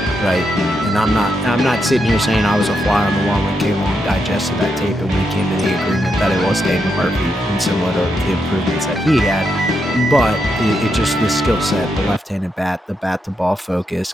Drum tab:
HH |o-o-o-o-o-o-o-o-|o-o-o-o-o-o-o-o-|o-o-o-o-o-o-o-o-|o-o-o-o-o-o-o---|
SD |----o-------o--o|----o-------o--o|----o-------o---|----o-------ooo-|
FT |----------------|----------------|----------------|---------------o|
BD |o-------o-------|o-o---o---o---o-|o-------o-------|o-------o-------|

HH |o-o-o-o-o-o-o-o-|o-o-o-o-o-o-o-o-|
SD |----o-------o--o|----o-------oo--|
FT |----------------|----------------|
BD |o-------o-------|o-o---o---o---o-|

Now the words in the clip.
right? And and I'm not I'm not sitting here saying I was a fly on the wall when K Long digested that tape and we came to the agreement that it was Daniel Murphy and similar to the improvements that he had but it, it just the skill set, the left-handed bat, the bat to ball focus,